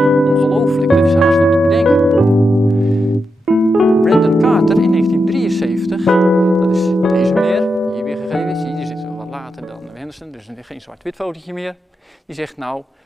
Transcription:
Already playing: D3 G3 C4 D4 G4 B4
0.90 F#2 E3 B3 E4 C#5
1.22 E4 C#5
1.86 D4 B4
2.13 A4
2.18 A2 G3 B3 D4 G4
3.48 A3 E4
3.75 G#4
3.80 A3 F#4
4.12 E3 A3 D4 A4
4.44 G#3 E4
4.77 F#3 B3 E4
6.07 F#3 E4 G#4 B4
7.03 F#3 E4 G#4 C#5
7.35 A3 G4 B4 D5
8.33 E3 D4 A4 F#5
9.62 E3 D4 A4 C#5
10.47 A4 C5
10.60 B4 D5
10.79 C5 E5
10.92 D5 F#5
11.11 E5 G5

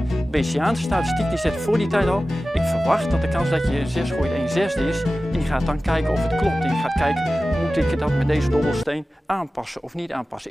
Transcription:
Already playing: B1
0.10 B2 F#3 A3 D#4 F#4
0.35 E2 E3 B3 D4 G#4
0.65 E3 B3 D4 G#4
0.81 B3 D4 G#4
0.91 B1 E3 B3 D4 G#4 G#5
1.07 F#5
1.19 E3 B3 D4 G#4 E5
1.36 D#5
1.45 E2 E3 B3 D4 G#4 D5
1.57 B4
1.65 G#4
1.73 E3 B3 D4 E4 G#4
1.90 B3 D4 F#4 G#4
2.01 B1 E3 B3 D4 G#4
2.29 E3 B3 D4 G#4
2.45 D5
2.55 E2 E3 B3 D4 G#4 E5
2.84 E3 B3 D4 G#4
2.99 B3 D4 G#4 D5
3.09 D2 E3 B3 D4 G#4 C#5
3.37 C#2 E3 B3 D4 G#4 B4
3.64 B1 B2 F#3 A3 D4 F#4
3.94 B2 F#3 A3 D4 F#4
4.10 A3 D4 F#4 C#5
4.19 E2 E3 B3 D4 G#4 D5
4.51 E3 B3 D4 G#4
4.65 C#5
4.76 A1 E3 G3 C#4 E4 A4 B4
5.05 E3 G3 C#4 E4 A4
5.22 C#4 E4 A4
5.31 E1 E3 G3 C#4 E4 A4
5.60 E3 G3 C#4 E4 A4
5.86 A#1 E3 A#3 C#4 G4 A#4
6.04 D#5
6.16 E3 A#3 C#4 G4 A#4 E5
6.30 C#4 G4 A#4 F#5
6.42 E2 E3 A#3 C#4 G4 A#4 G5
6.61 F#5
6.68 E3 A#3 C#4 G4 A#4 A5
6.88 G5
6.96 E2 E3 B3 D4 G#4 G#5
7.16 F#5
7.25 E3 B3 D4 G#4 E5
7.40 B3 D4 G#4 D#5
7.51 E2 E3 B3 D4 G#4 D5
7.70 C#5
7.79 D2 E3 B3 D4 G#4 B4
7.97 A4
8.07 C#2 C#3 A3 B3 F4 A4 B4
8.24 D4
8.35 C#3 A3 B3 F4 A4
8.50 B3 F4 A4
8.61 A1 C#3 A3 B3 F4 A4 B4
8.74 A4

